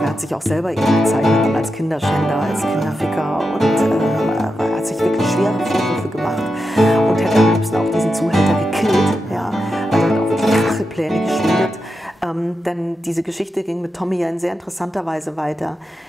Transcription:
0.06 muted nylon-string guitar stroke
0.46 muted nylon-string guitar stroke
0.76 nylon-string guitar C#3 E3 A3 C#4 A4
0.81 nylon-string guitar C#3 E3 A3 C#4 A4
0.85 nylon-string guitar A2 C#3 E3 A3 C#4 A4
1.04 nylon-string guitar E3 A3 C#4 A4
1.23 nylon-string guitar A2 C#3 E3 A3 C#4 A4
1.44 nylon-string guitar E3 A3 C#4 A4
1.63 muted nylon-string guitar stroke
2.02 nylon-string guitar G2 D3 G3 B3 D4 G4
2.22 nylon-string guitar G3 B3 D4 G4
2.41 nylon-string guitar G3 B3 D4 G4
2.62 nylon-string guitar G3 B3 D4 G4
2.81 muted nylon-string guitar stroke
3.00 nylon-string guitar G3 B3 D4 G4
3.40 nylon-string guitar G3 B3 D4 G4
3.60 nylon-string guitar A2 C#3 E3 A3 C#4 A4
3.79 nylon-string guitar E3 A3 C#4 A4
3.99 nylon-string guitar E3 A3 C#4 A4
4.18 nylon-string guitar E3 A3 C#4 A4
4.39 muted nylon-string guitar stroke
4.59 nylon-string guitar E3 A3 C#4 A4
4.99 nylon-string guitar E3 A3 C#4 A4
5.18 nylon-string guitar B2 F#3 B3 D4 F#4
5.59 nylon-string guitar B3 D4 F#4
5.64 nylon-string guitar F#3 B3 D4 F#4
5.69 nylon-string guitar F#3 B3 D4 F#4
5.74 nylon-string guitar B2 F#3 B3 D4 F#4
5.78 nylon-string guitar F#3 B3 D4 F#4
5.97 muted nylon-string guitar stroke
6.18 nylon-string guitar B3 D4 F#4
6.37 nylon-string guitar F#3 B3 D4 F#4
6.76 nylon-string guitar A2 C#3 E3 A3 C#4 A4
7.15 nylon-string guitar E3 A3 C#4 A4
7.26 nylon-string guitar C#3 E3 A3 C#4 A4
7.30 nylon-string guitar C#3 E3 A3 C#4 A4
7.35 nylon-string guitar A2 C#3 E3 A3 C#4 A4
7.55 muted nylon-string guitar stroke
7.73 nylon-string guitar E3 A3 C#4 A4
7.93 nylon-string guitar E3 A3 C#4 A4
8.33 nylon-string guitar G2 D3 G3 B3 D4 G4
8.53 nylon-string guitar G3 B3 D4 G4
8.73 nylon-string guitar G3 B3 D4 G4
8.83 nylon-string guitar D3 G3 B3 D4 G4
8.88 nylon-string guitar D3 G3 B3 D4 G4
8.93 nylon-string guitar G2 D3 G3 B3 D4 G4
9.12 muted nylon-string guitar stroke
9.51 nylon-string guitar G3 B3 D4 G4
9.72 nylon-string guitar G3 B3 D4 G4
9.91 nylon-string guitar A2 C#3 E3 A3 C#4 A4
10.10 nylon-string guitar E3 A3 C#4 A4
10.30 nylon-string guitar E3 A3 C#4 A4
10.37 nylon-string guitar C#3 E3 A3 C#4 A4
10.42 nylon-string guitar C#3 E3 A3 C#4 A4
10.47 nylon-string guitar C#3 E3 A3 C#4 A4
10.51 nylon-string guitar A2 C#3 E3 A3 C#4 A4
10.70 muted nylon-string guitar stroke
11.09 nylon-string guitar F#3 A3 D4 F#4
11.28 nylon-string guitar A3 D4 F#4
11.38 nylon-string guitar F#3 A3 D4 F#4
11.43 nylon-string guitar F#3 A3 D4 F#4
11.47 nylon-string guitar B2 F#3 A3 D4 F#4

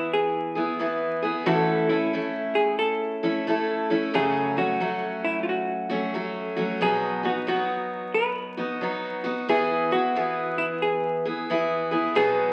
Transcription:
Already playing: steel-string acoustic guitar E3 B3 E4 G#4, hollow-body jazz guitar E4
0.13 hollow-body jazz guitar G#4
0.55 steel-string acoustic guitar B3 E4 G#4
0.79 steel-string acoustic guitar E3 B3 E4 G#4
1.22 steel-string acoustic guitar B3 E4 G#4
1.46 steel-string acoustic guitar A2 E3 A3 C#4 E4 A4, hollow-body jazz guitar F#4
1.89 steel-string acoustic guitar A3 C#4 E4 A4, hollow-body jazz guitar E4
2.13 steel-string acoustic guitar A3 C#4 E4
2.55 hollow-body jazz guitar G#4
2.79 hollow-body jazz guitar A4
3.23 steel-string acoustic guitar A3 C#4 E4 A4
3.47 steel-string acoustic guitar A3 C#4 E4 A4
3.90 steel-string acoustic guitar A3 C#4 E4 A4
4.14 steel-string acoustic guitar F#2 C#3 F#3 A3 C#4 F#4, hollow-body jazz guitar G#4
4.57 steel-string acoustic guitar F#3 A3 C#4 F#4, hollow-body jazz guitar F#4
4.80 steel-string acoustic guitar F#3 A3 C#4 F#4
5.24 hollow-body jazz guitar E4
5.43 hollow-body jazz guitar F4
5.49 hollow-body jazz guitar F#4
5.90 steel-string acoustic guitar F#3 A3 C#4 F#4
6.14 steel-string acoustic guitar F#3 A3 C#4 F#4
6.56 steel-string acoustic guitar F#3 A3 C#4 F#4
6.81 steel-string acoustic guitar B2 F#3 B3 D#4 F#4, hollow-body jazz guitar G#4
7.23 steel-string acoustic guitar B3 D#4 F#4, hollow-body jazz guitar F#4
7.47 steel-string acoustic guitar F#3 B3 D#4 F#4, hollow-body jazz guitar F#4
8.14 hollow-body jazz guitar B4
8.57 steel-string acoustic guitar B3 D#4 F#4
8.81 steel-string acoustic guitar F#3 B3 D#4 F#4
9.24 steel-string acoustic guitar B3 D#4 F#4
9.49 steel-string acoustic guitar E3 B3 E4 G#4, hollow-body jazz guitar G#4
9.91 steel-string acoustic guitar B3 E4 G#4, hollow-body jazz guitar F#4
10.15 steel-string acoustic guitar E3 B3 E4 G#4
10.58 hollow-body jazz guitar E4
10.82 hollow-body jazz guitar G#4
11.25 steel-string acoustic guitar B3 E4 G#4
11.50 steel-string acoustic guitar E3 B3 E4 G#4
11.91 steel-string acoustic guitar B3 E4 G#4
12.15 steel-string acoustic guitar B2 F#3 B3 D#4 F#4, hollow-body jazz guitar G#4

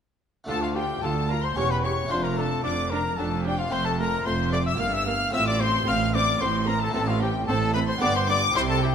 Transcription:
0.44 harpsichord A3 D4 F4, trumpet A4
0.48 double bass section D2, cello section D2, harpsichord D2, viola section F4, violin section A5
0.62 trumpet F4, violin section F5
0.75 viola section F4, trumpet G4, violin section G5
1.02 double bass section D2, cello section D2, harpsichord D2, viola section F4, trumpet A4, violin section A5
1.29 viola section F4, trumpet A#4, violin section A#5
1.43 trumpet C5, violin section C6
1.54 double bass section E1, cello section E2, harpsichord E2 C#4 G4, viola section G4, trumpet C#5, violin section C#6
1.71 trumpet B4, violin section B5
1.84 viola section G4, trumpet C#5, violin section C#6
2.06 harpsichord A3 D4 F4
2.11 double bass section F1, harpsichord F2, cello section F2, viola section D4, trumpet C5, violin section C6
2.24 trumpet A#4, violin section A#5
2.37 viola section D4, trumpet A4, violin section A5
2.63 double bass section F1, cello section F2, harpsichord F2, viola section D4, trumpet D5, violin section D6
2.90 viola section D4, trumpet A#4, violin section A#5
3.17 double bass section F1, harpsichord F2, cello section F2, viola section D4, trumpet A4, violin section A5
3.45 viola section D4, trumpet G4, violin section G5
3.58 trumpet F4, violin section F5
3.68 harpsichord A3 C4 F4
3.72 double bass section F1, cello section F2, harpsichord F2, viola section A3, trumpet C5, violin section C6
3.85 trumpet A4, violin section A5
3.99 viola section A3, trumpet A#4, violin section A#5
4.25 double bass section F1, harpsichord F2, cello section F2, viola section A3, trumpet C5, violin section C6
4.52 viola section A3, trumpet D5, violin section D6
4.66 trumpet E5, violin section E6
4.75 harpsichord A#3 E4, viola section A#3
4.79 double bass section G1, harpsichord G2, cello section G2, trumpet F5, violin section F6
4.93 trumpet E5, violin section E6
5.06 viola section A#3, trumpet F5, violin section F6
5.29 harpsichord A3 C4 F4
5.33 double bass section A1, harpsichord A2, cello section A2, viola section C4, trumpet E5, violin section E6
5.47 trumpet D5, violin section D6
5.60 viola section C4, trumpet C5, violin section C6
5.87 double bass section A1, harpsichord A2, cello section A2, viola section C4, trumpet F5, violin section F6
6.14 viola section C4, trumpet D5, violin section D6
6.40 double bass section A1, harpsichord A2, cello section A2, viola section C4, trumpet C5, violin section C6
6.68 viola section C4, trumpet A#4, violin section A#5
6.81 trumpet A4, violin section A5
6.90 harpsichord A3 C4 E4
6.94 double bass section A1, harpsichord A2, cello section A2, viola section C4, trumpet A4, violin section A5
7.08 trumpet F4, violin section F5
7.21 viola section C4, trumpet G4, violin section G5
7.48 double bass section A1, cello section A2, harpsichord A2, viola section C4, trumpet A4, violin section A5
7.74 viola section C4, trumpet B4, violin section B5
7.88 trumpet C5, violin section C6
7.98 double bass section G1, harpsichord B3 D4 G4
8.02 cello section G2, harpsichord G2, viola section B3, trumpet D5, violin section D6
8.16 trumpet C5, violin section C6
8.28 viola section B3, trumpet D5, violin section D6
8.51 harpsichord C4 E4 G4
8.55 double bass section C2, cello section C3, harpsichord C3, viola section E4, trumpet C5, violin section C6
8.69 trumpet A4, violin section A5
8.82 viola section E4, trumpet G4, violin section G5

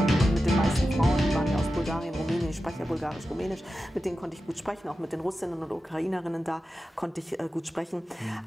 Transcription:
Already playing: clean electric guitar F3 A#3 D4 A4, reed electric piano A#3 D4 F4 A4, trombone D4
0.08 fingered electric bass E2, snare, closed hi-hat
0.20 fingered electric bass D2, clean electric guitar F3, kick, closed hi-hat, shekere
0.36 closed hi-hat
0.48 clean electric guitar G3 A#3 D4 A4, muted clean electric guitar stroke, snare, closed hi-hat, high conga, claves, shekere
0.64 fingered electric bass G1, snare, closed hi-hat, shekere
0.75 trombone C4, kick, closed hi-hat, shekere
0.91 reed electric piano A#3 D4 F4 A4, closed hi-hat, high conga, claves
1.03 fingered electric bass C2, clean electric guitar F3 A#3 A4, trombone D4, muted clean electric guitar stroke, kick, snare, open hi-hat, high conga, low conga, shekere
1.17 clean electric guitar F3, kick, snare, closed hi-hat, shekere
1.30 reed electric piano A#3 D4 F4 A4, closed hi-hat, low conga, claves, shekere
1.46 fingered electric bass C2, clean electric guitar G3, snare, closed hi-hat
1.58 clean electric guitar F3 A#3 D4 A4, reed electric piano A#3 D4 F4 A4, kick, snare, closed hi-hat, high conga, low conga, shekere
1.74 fingered electric bass F1, snare, closed hi-hat, high conga, shekere
1.85 clean electric guitar F3, trombone D4, closed hi-hat, claves, shekere
2.01 shekere
2.13 fingered electric bass D2, clean electric guitar F3 A#3 D4 A4, reed electric piano A#3 D4 F4 C5, open hi-hat, low conga, claves, shekere
2.29 clean electric guitar G3, snare, closed hi-hat, high conga
2.40 fingered electric bass G1, clean electric guitar F3, kick, closed hi-hat, shekere
2.57 clean electric guitar G3, closed hi-hat, high conga
2.69 clean electric guitar F3 A#3 D4 A4, closed hi-hat, high conga, claves, shekere
2.84 fingered electric bass F1, snare, shekere
2.96 closed hi-hat, shekere
3.11 clean electric guitar D3, trombone A3, snare, high conga, claves
3.24 fingered electric bass D2, clean electric guitar F3 A#3 D4 A4, trombone A#3, kick, open hi-hat, high conga, low conga, shekere
3.39 clean electric guitar E3, reed electric piano A#3 D4 F4 A4, trombone C#4, kick, snare, shekere
3.52 trombone D4, snare, closed hi-hat, claves, shekere
3.68 fingered electric bass D2, clean electric guitar F3, trombone F3, snare, closed hi-hat
3.78 clean electric guitar F3 A#3 D4 A4, trombone A3, kick, closed hi-hat, high conga, shekere
3.95 trombone D4, snare, closed hi-hat, high conga, shekere
4.06 fingered electric bass F1, clean electric guitar F3, reed electric piano A#3 D4 F4 C5, trombone E4, closed hi-hat, claves, shekere
4.22 trombone G3, closed hi-hat, shekere
4.34 clean electric guitar F3 G3 A#3 D4 A4, trombone A#3, snare, closed hi-hat, high conga, low conga, claves
4.50 fingered electric bass E2, trombone D4, snare, closed hi-hat, high conga
4.61 fingered electric bass D2, clean electric guitar F3, trombone E4, kick, closed hi-hat, shekere
4.78 closed hi-hat, high conga
4.88 clean electric guitar F3 G3 D4 A4, muted clean electric guitar stroke, snare, closed hi-hat, high conga, claves, shekere
5.05 fingered electric bass G1, snare, closed hi-hat, shekere
5.16 kick, closed hi-hat, shekere
5.32 clean electric guitar A#3 D4 A4, reed electric piano A#3 D4 F4 A4, closed hi-hat, claves
5.44 fingered electric bass C2, clean electric guitar A#3 D4 A4, kick, snare, open hi-hat, high conga, low conga, shekere
5.60 clean electric guitar F3, kick, snare, closed hi-hat, shekere
5.73 reed electric piano A#3 D4 F4 A4, closed hi-hat, claves, shekere
5.89 fingered electric bass C2, snare, closed hi-hat
5.99 fingered electric bass A#1, clean electric guitar F3 A#3 D4 A4, reed electric piano A#3 D4 F4 A4, kick, snare, closed hi-hat, high conga, shekere
6.11 high conga
6.16 snare, closed hi-hat, high conga, shekere
6.27 fingered electric bass A1, clean electric guitar F3, closed hi-hat, high conga, claves, shekere
6.37 low conga
6.44 shekere
6.56 fingered electric bass G1, clean electric guitar A#3 D4, reed electric piano A#3 D4 F4 A4, open hi-hat, claves, shekere
6.66 low conga
6.71 clean electric guitar G3, closed hi-hat, low conga

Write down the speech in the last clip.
und, und mit den meisten Frauen, die waren ja aus mhm. Bulgarien, Rumänien, ich spreche ja mhm. bulgarisch, rumänisch, mit denen konnte ich gut sprechen, auch mit den Russinnen und Ukrainerinnen da konnte ich äh, gut sprechen. Mhm.